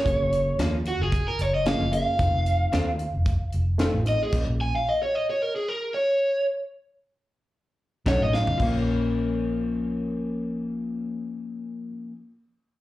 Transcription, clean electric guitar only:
X:1
M:4/4
L:1/8
Q:"Swing 16ths" 1/4=112
K:Bbm
V:1 name="Clean electric guitar"
z2 [F,B,DF] z3 [F,B,DF] z | z2 [E,=A,CF] z3 [E,A,CF] z | z8 | z6 [^F,=A,^D^F] z |
[F,B,D]8- | [F,B,D]8 |]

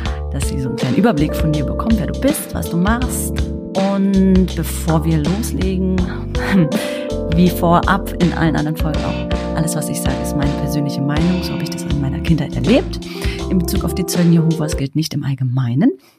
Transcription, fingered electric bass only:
X:1
M:4/4
L:1/16
Q:"Swing 16ths" 1/4=81
K:Dm
V:1 name="Fingered electric bass" clef=bass
D,,3 z3 C,,4 C,,2 z E,, z ^C,, | D,,3 z3 C,,4 D,,2 D,,4 | G,,,3 z3 F,,,4 F,,,2 ^C,, =B,,, z B,,, | C,,2 C,,2 z2 C,,2 C,,2 z2 D,,2 z2 |
D,,2 z A,,,3 z A,,, C,,2 D,, z4 z |]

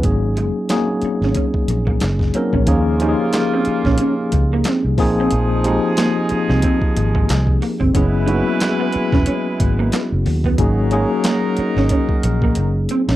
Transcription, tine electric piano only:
X:1
M:4/4
L:1/8
Q:"Swing 16ths" 1/4=91
K:Ab
V:1 name="Tine electric piano"
[_G,B,CDEA]2 [G,B,CDEA]3 z2 [G,B,DEB] | [F,B,DEA] [F,B,DEGA]3 z3 [F,B,CEA]- | [F,B,CEA] [F,B,CEG]3 z4 | [_G,_CD_FA] [G,B,CDF_G]3 z4 |
[_G,B,DEA] [G,B,DEA]3 z4 |]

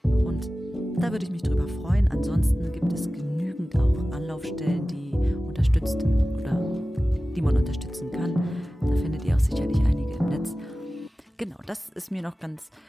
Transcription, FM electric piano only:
X:1
M:4/4
L:1/16
Q:1/4=65
K:Glyd
V:1 name="FM electric piano"
[G,B,DFA]3 [G,B,DFA] z2 [G,B,DFA]2 z [A,CDEB]3 [A,CDEB]4 | [G,DEFB]3 [G,DEFB] z2 [G,DEFB]2 z [A,DEFc]3 [A,DEFc]4 | [G,B,DFA]3 [G,B,DFA] z2 [G,B,DFA]2 z [A,CDEB]3 [A,CDEB]4 |]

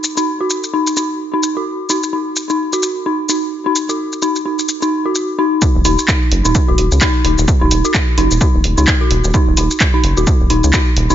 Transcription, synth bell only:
X:1
M:4/4
L:1/16
Q:"Swing 16ths" 1/4=129
K:Ebm
V:1 name="Synth bell"
z E z G z2 E z E z2 E z G z2 | E z E z2 E z G z2 E z E z2 E | z G z2 E z E z2 E z G z2 E z | z2 E z E z2 E z G z2 E z E z |
z E z G z2 E z E z2 E z G z2 | E z E z2 E z G z2 E z E z2 E |]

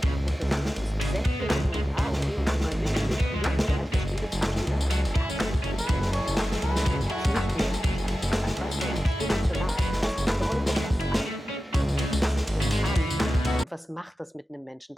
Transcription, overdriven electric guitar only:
X:1
M:4/4
L:1/16
Q:"Swing 16ths" 1/4=123
K:F#m
V:1 name="Overdriven electric guitar" clef=bass
C, z6 z C, z B, G, E, z G, z | C, z6 z C, z B, G, E, z G, z | F, z6 z F, z E C A, z C z | F, z6 z F, z E C A, z C z |
F, z6 z F, z E C A, z C z | F, z6 z F, z E C A, z C z | C, z C, z4 C, G, E,3 B,,4 |]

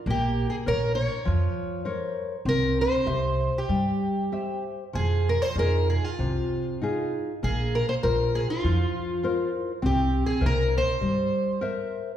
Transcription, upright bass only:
X:1
M:4/4
L:1/8
Q:1/4=99
K:Cphr
V:1 name="Upright bass" clef=bass
B,,,2 B,,,2 F,, z3 | C,,2 C,,2 G,, z3 | F,,2 F,,2 C,, z3 | B,,,2 B,,,2 F,, z3 |
C,,2 C,,2 G,, z3 |]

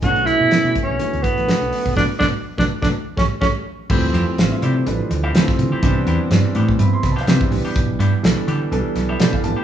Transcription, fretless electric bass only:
X:1
M:4/4
L:1/16
Q:"Swing 16ths" 1/4=124
K:Bm
V:1 name="Fretless electric bass" clef=bass
B,,,3 B,,2 B,, z B,,, z D,, z A,,, z B,,, z B,,, | B,,, z B,,, z2 B,,, z B,,, z2 A,,, z A,,, z3 | [K:Ddor] D,,2 F,, z A,,, z C,2 A,,, z D,,2 D, z D, z | C,,2 E,, z G,, z A,,2 G,, z C,,2 C, z B,,, z |
B,,,2 G,, z B,,, z D,2 B,,, z B,,,2 B,, z A,,, z |]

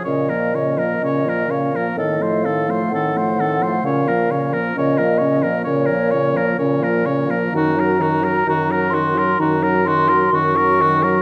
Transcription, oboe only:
X:1
M:4/4
L:1/16
Q:1/4=64
K:Bbm
V:1 name="Oboe"
d B d B d B d B =A c A c A c A c | d B d B d B d B d B d B d B d B | G B G B G B G B G B G B G B G B |]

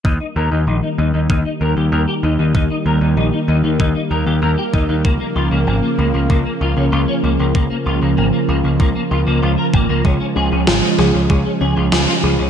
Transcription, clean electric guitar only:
X:1
M:4/4
L:1/16
Q:1/4=96
K:Ebmix
V:1 name="Clean electric guitar"
E E B E E E E E E E B G B G E E | E E B E E E E E E E B G B G E E | B, B, F B, B, B, B, B, B, B, F D F D B, B, | B, B, F B, B, B, B, B, B, B, F B, F B B, B, |
D D A D D D D D D D A F A F D D |]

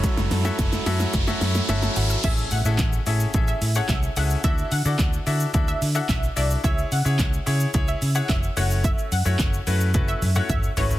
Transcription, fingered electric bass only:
X:1
M:4/4
L:1/16
Q:1/4=109
K:A
V:1 name="Fingered electric bass" clef=bass
z F,,, F,,2 F,,,2 F,,2 F,,,2 F,,2 =G,,,2 ^G,,,2 | A,,,2 A,, A,, A,,,2 A,,2 A,,,2 A,,2 =C,,2 ^C,,2 | D,,2 D, D, D,,2 D,2 D,,2 D,2 B,,,2 =C,,2 | C,,2 C, C, C,,2 C,2 C,,2 C,2 =F,,,2 ^F,,,2- |
F,,,2 F,, F,, F,,,2 F,,2 F,,,2 F,,2 =G,,,2 ^G,,,2 |]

